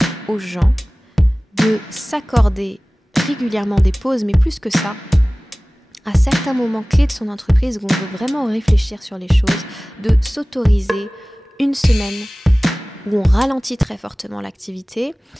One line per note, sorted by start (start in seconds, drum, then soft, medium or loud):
0.00 snare loud
0.00 closed hi-hat medium
0.62 kick medium
0.78 closed hi-hat medium
1.18 kick medium
1.58 snare loud
1.58 closed hi-hat medium
1.96 closed hi-hat medium
2.36 kick loud
2.36 closed hi-hat medium
3.16 snare loud
3.16 closed hi-hat medium
3.78 kick medium
3.94 closed hi-hat medium
4.34 kick medium
4.73 snare loud
4.73 closed hi-hat medium
5.12 kick loud
5.12 closed hi-hat medium
5.52 closed hi-hat medium
6.15 kick medium
6.31 snare loud
6.31 closed hi-hat medium
6.93 kick medium
7.10 closed hi-hat medium
7.50 kick medium
7.89 snare loud
7.89 closed hi-hat medium
8.28 closed hi-hat medium
8.68 kick loud
8.68 closed hi-hat medium
9.30 kick medium
9.47 snare loud
9.47 closed hi-hat medium
10.09 kick medium
10.26 closed hi-hat medium
10.65 kick loud
10.90 cross-stick loud
11.84 kick loud
11.84 closed hi-hat medium
11.84 crash loud
12.46 kick medium
12.63 snare loud
12.63 closed hi-hat medium
13.25 kick medium
13.41 closed hi-hat medium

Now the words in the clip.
aux gens de s'accorder régulièrement des pauses, mais plus que ça, à certains moments clés de son entreprise où on veut vraiment réfléchir sur les choses, de s'autoriser une semaine où on ralentit très fortement l'activité,